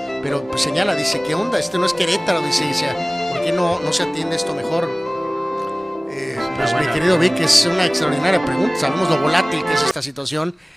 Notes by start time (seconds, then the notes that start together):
Already playing: C2 C3 C5
0.08 G4 E5
0.29 C5 D5
0.49 G2 C5
0.70 C5 D5
0.92 G4 E5
1.12 B4 C5
1.32 A1 F3 C5
1.53 C5 D5
1.74 F4 C5
1.95 B4 C5
2.15 A1 A4
2.36 F4
2.57 C4
2.78 C5
2.97 F2 F5
3.18 A4
3.38 F4 D5
3.59 A4 C5
3.79 F#2 D3 B4
4.00 D4 A4
4.20 G2 F3 B4
4.42 F4 G4
4.63 C2 E3 B4
4.85 G4
5.07 E4 C5
5.28 G4
5.51 G2
5.72 G4
5.95 E4
6.17 G4
6.37 C2 E4 C5 G5
6.58 F4 G4
6.79 E4 C5 E5
7.00 D4 G4
7.21 G2 C4 D5
7.42 D4 G4
7.62 E4
7.83 B3 G4
8.02 A1 C4 C5 F5
8.23 D4 A4
8.43 C4 F4 C5 A5
8.64 B3 A4
8.79 B3
8.84 A1 A3 D5 G5
9.03 F4 F5
9.24 C4 C5 F5
9.44 A4
9.64 F2 A4 C5 F5
9.84 G4 A4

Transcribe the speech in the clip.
Pero pues, señala, dice, ¿qué onda? Este no es Querétaro, dice, dice ¿por qué no, no se atiende esto mejor? Eh, pues mi querido Vic, es una extraordinaria pregunta. Sabemos lo volátil que es esta situación